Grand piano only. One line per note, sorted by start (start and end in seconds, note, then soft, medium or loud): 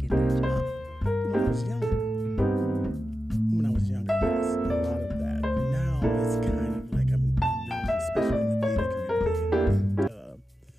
0.11 0.39 A#3 medium
0.11 0.39 C4 medium
0.11 0.39 D#4 medium
0.11 0.39 G4 medium
0.43 0.99 C5 medium
1.06 1.76 A#4 medium
1.33 1.46 A#3 medium
1.33 1.46 C4 medium
1.33 1.46 D#4 medium
1.33 1.47 G4 medium
1.82 2.36 A4 medium
2.38 2.84 B3 medium
2.38 2.84 C4 medium
2.38 2.84 D#4 medium
2.38 2.84 G4 medium
4.09 4.64 E5 medium
4.22 4.91 A#3 medium
4.22 4.91 C4 medium
4.22 4.91 F4 medium
4.22 4.91 A4 medium
4.70 5.40 D5 medium
5.43 5.99 C5 medium
6.03 6.73 A#3 medium
6.03 6.73 D4 medium
6.03 6.73 E4 medium
6.03 6.73 A4 medium
7.42 7.70 A5 medium
7.71 7.85 G5 loud
7.88 8.16 E5 medium
8.16 8.29 A3 medium
8.16 8.29 C4 medium
8.16 8.29 E4 medium
8.16 8.29 G4 medium
8.16 8.30 D#5 medium
8.32 8.61 D5 medium
8.63 8.76 C#5 medium
8.78 9.07 C5 medium
9.09 9.22 A#4 medium
9.26 9.66 A4 medium
9.52 9.65 A#3 medium
9.52 9.65 D4 medium
9.52 9.65 E4 medium
9.52 9.65 G4 loud
9.97 10.07 C#4 medium
9.97 10.07 E4 medium
9.97 10.07 F4 medium
9.97 10.07 G4 medium